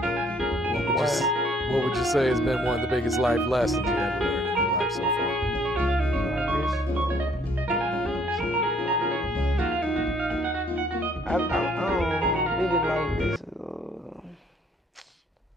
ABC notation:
X:1
M:4/4
L:1/16
Q:"Swing 16ths" 1/4=126
K:Bbm
V:1 name="Clean electric guitar"
B a z B z a z b B z b B d z2 d | G f z G z f g g G z g G e z2 e | B a z B z a b b B z b B d z2 d | d f z d z f d' d' d z d' d e z2 e |
B a z3 a z b B z b B d z3 | G f z G z f z g G z g G e z2 e | B a z B z a b b B z b B d z2 d |]
V:2 name="Alto saxophone"
F3 A3 B2 A8 | F2 E8 z6 | F3 A3 B2 A8 | F2 E8 z6 |
F3 A3 B2 A8 | F2 E8 z6 | F3 A B2 A G F3 A3 B2 |]
V:3 name="Steel-string acoustic guitar"
[A,DF] z [A,F] [DF] z2 [A,DF] z2 [DF] z [DF] z2 [A,DF] z | [G,B,EF] z [G,B,EF] [B,EF] z2 [G,B,E] z2 [B,EF] z [B,EF] z2 [G,EF] z | [A,DF] z [A,DF] [DF] z2 [A,DF] z2 [DF] z [DF] z2 D z | [E,A,DF] z [E,A,DF] [A,DF] z2 [E,A,DF] z2 [A,DF] z [A,DF] z2 [A,F] z |
[A,D] z [A,DF] [DF] z2 [A,DF] z2 [DF] z [DF] z2 [A,DF] z | [G,B,EF] z [G,B,EF] [B,EF] z2 [G,B,EF] z2 [B,EF] z [B,F] z2 [G,B,EF] z | [A,DF] z [A,DF] [DF] z2 [A,DF] z2 [DF] z [DF] z2 [A,DF] z |]
V:4 name="Upright bass" clef=bass
B,,,3 F,, F,,2 B,,,6- B,,, B,, B,,,2 | E,,3 B,,, B,,,2 E,,6- E,, E, C,,2 | B,,,3 F,, F,,2 B,,,6- B,,, B,, B,,,2 | D,,3 A,,, A,,,2 D,,6- D,, D, C,,2 |
B,,,3 F,, F,,2 B,,,6- B,,, B,, D,,2 | E,,3 B,,, B,,,2 E,,6- E,, E, E,,2 | B,,,3 F,, F,,2 B,,,6- B,,, B,, A,,2 |]